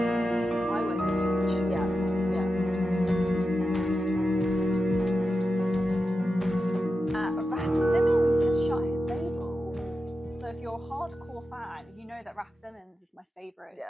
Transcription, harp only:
Already playing: A#1 G#3 B3 F4 A#4 D5 D#5 F5 G#5 A#5 D6 F6
0.09 G#4
0.30 F4
0.51 D#4 D5 D6
0.75 F4
0.98 D#2 D#5 D#6
1.24 F#4
1.49 A#3
1.75 G#3
2.02 A#3
2.29 F#3
2.56 F3
2.82 A#3
3.08 F#4
3.34 D#4
3.60 C#4
3.88 D#4
4.14 A#2
4.43 F#4
4.70 A#3
5.00 G#3
5.28 A#3
5.59 F#3
5.89 F3
6.20 A#3
6.51 F#4
6.85 D#4
7.17 C#4
7.51 D#4
7.56 D#2 A#2
7.64 F#3
7.69 A#3 D#4
7.77 F#4 F#6

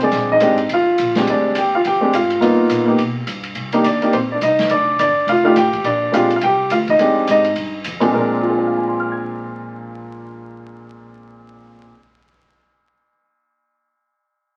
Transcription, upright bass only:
Already playing: C2
0.13 A#1
0.42 G#1
0.70 G1
0.99 A#1
1.27 D2
1.56 D#2
1.85 F2
2.14 G#2
2.40 G2
2.69 A#2
2.98 B2
3.27 G2
3.55 C2
3.85 D#2
4.13 A#1
4.42 C2
4.71 F1
4.99 G1
5.16 muted upright bass stroke
5.27 F1
5.57 A1
5.84 A#1
6.14 A#1
6.43 C2
6.71 D2
6.99 F2
7.28 G#2
7.57 G2
7.85 F2
8.14 A#1

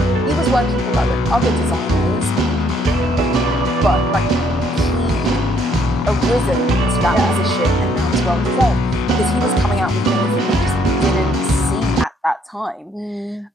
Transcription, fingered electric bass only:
Already playing: F#2
0.30 D#2
0.46 B1
0.94 B1
1.42 D#2
1.90 F#2
2.22 G#2
2.38 D#2
2.86 E1
3.34 B1
3.82 B1
4.14 G#1
4.30 E1
4.78 E1
5.27 G#1
5.74 B1
6.06 C#2
6.21 A#1
6.69 B1
7.17 F#2
7.65 F#2
7.98 D#2
8.14 B1
8.61 B1
9.10 D#2
9.57 F#2
9.90 G#2
10.06 A2
10.54 F#1
11.02 C#2
11.49 C#2
11.82 A#1
11.97 D#2

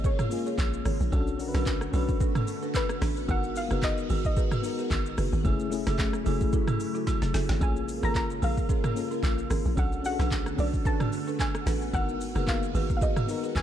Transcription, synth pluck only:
0.06 C#5
2.76 B4
3.30 F#5
3.57 F5
3.84 D#5
4.26 D#5
7.63 G#5
8.04 A#5
8.16 A#5
8.44 F5
9.79 F#5
10.06 F#5
10.60 D5
10.86 A5
11.40 G#5
11.94 F#5
12.48 F5
12.97 F5
13.03 D#5
13.57 G#5

